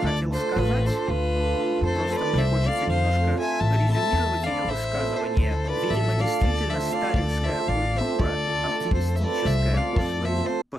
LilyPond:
<<
  \new Staff \with { instrumentName = "Fiddle" } { \time 7/8 \key d \minor \tempo 4 = 118 d''8 c''8 b'8 c''8 b'4. | c''8 d''8 e''8 f''8 f''4 gis''8 | a''8 a''4 f''8 e''4 c''8 | c''8 d''8 e''8 f''8 d''8 e''8 f''8 |
d''8 e''8 f''8 e''8 d''4. | c''16. e''32 d''8 e''8 f''8 d''8 e''8 c''8 | }
  \new Staff \with { instrumentName = "Violin" } { \time 7/8 \key d \minor a'8 a'8 f'8 a'8 f'4. | a'8 b'8 c''8 d''8 c''4 e''8 | e''8 e''4 d''8 c''4 a'8 | a'8 b'8 a'8 d''8 a'8 c''8 d''8 |
a'8 c''8 d''8 c''8 a'4. | a'16. c''32 b'8 c''8 d''8 a'8 c''8 a'8 | }
  \new Staff \with { instrumentName = "Hammered dulcimer" } { \time 7/8 \key d \minor r8 <a d' f' a'>8 r8 <a d' f' a'>8 r8 <a d' f' a'>8 <a d' f' a'>8 | r8 <a c' f' a'>8 r8 <a c' f' a'>8 r8 <a c' f' a'>8 <a c' f' a'>8 | r8 <a c' e' a'>8 r8 <a c' e' a'>8 r8 <a c' e' a'>8 <a c' e' a'>8 | r8 <a d' f' a'>8 r8 <a d' f' a'>8 r8 <a d' f' a'>8 <a d' f' a'>8 |
r8 <a d' f' a'>8 r8 <a d' f' a'>8 r8 <a d' f' a'>8 <a d' f' a'>8 | r8 <a c' f' a'>8 r8 <a c' f' a'>8 r8 <a c' f' a'>8 <a c' f' a'>8 | }
  \new Staff \with { instrumentName = "Upright bass" } { \clef bass \time 7/8 \key d \minor d,4 a,,4 d,4. | f,4 c,4 f,4. | a,,4 e,4 a,,4. | d,4 a,,4 d,4. |
d,4 a,,4 d,4. | f,4 c,4 f,4. | }
  \new DrumStaff \with { instrumentName = "Drums" } \drummode { \time 7/8 r4 r4 r4. | r4 r4 r4. | r4 r4 r4. | bd16 sn16 sn8 sn16 sn16 sn8 bd8 sn16 sn16 sn16 sn16 |
bd16 sn16 sn8 sn16 sn16 sn8 bd8 sn16 sn16 sn16 sn16 | bd16 sn16 sn8 sn16 sn16 sn8 bd8 sn16 sn16 sn8 | }
>>